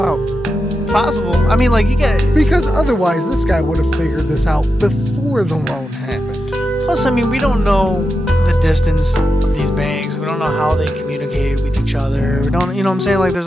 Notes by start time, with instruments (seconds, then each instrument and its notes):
Already playing: upright bass G1, tine electric piano B2 C3 G3 G4 A4
0.27 maracas
0.45 upright bass F1, tine electric piano D#3 G3 G#3 A#3, finger snap, maracas
0.70 maracas
0.89 upright bass F1, tine electric piano A#4, maracas
1.16 maracas
1.33 upright bass E1, tine electric piano D3 G3 A3 F#4 B4, maracas
1.58 maracas
1.77 maracas
2.02 tine electric piano G4, maracas
2.19 upright bass F#1, finger snap, maracas
2.44 maracas
2.62 upright bass G1, tine electric piano A4, maracas
2.86 maracas
3.06 tine electric piano E4, maracas
3.32 upright bass A1, maracas
3.50 upright bass D2
3.75 upright bass C2, maracas
3.93 finger snap, maracas
4.18 upright bass B1, maracas
4.37 upright bass G1, maracas
4.63 maracas
4.79 upright bass A1, tine electric piano C3 G3 B3, maracas
5.06 maracas
5.49 maracas
5.67 finger snap, maracas
5.93 maracas
6.08 upright bass G1, tine electric piano G4, maracas
6.34 maracas
6.53 tine electric piano B4, maracas
6.80 maracas
6.97 tine electric piano C3 G3 B3 A4, maracas
7.22 tine electric piano G4, maracas
7.39 upright bass F1, tine electric piano D#3 G3 G#3 A#3, finger snap, maracas
7.66 maracas
7.86 upright bass F1
8.10 maracas
8.27 upright bass E1, tine electric piano B4, maracas
8.53 maracas
8.97 maracas
9.14 upright bass F#1, tine electric piano A4, finger snap, maracas
9.41 maracas
9.58 upright bass G1, tine electric piano D3 G3 A3 F#4 G4, maracas
9.83 maracas
10.03 maracas
10.28 maracas
10.45 upright bass A1, tine electric piano B4, maracas
10.70 upright bass E2, maracas
10.87 finger snap, maracas
11.13 maracas
11.33 upright bass G1
11.57 maracas
11.75 upright bass A1, maracas
11.99 maracas
12.19 tine electric piano C3 G3 B3
12.43 maracas
12.61 finger snap, maracas
12.87 maracas
12.99 tine electric piano F#4
13.05 upright bass G1, tine electric piano G4, maracas
13.29 maracas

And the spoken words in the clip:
out. Possible. I mean, like you get. Because otherwise this guy would have figured this out before the loan happened. Plus, I mean, we don't know the distance of these banks. We don't know how they communicated with each other. We don't, you know, what I'm saying like there's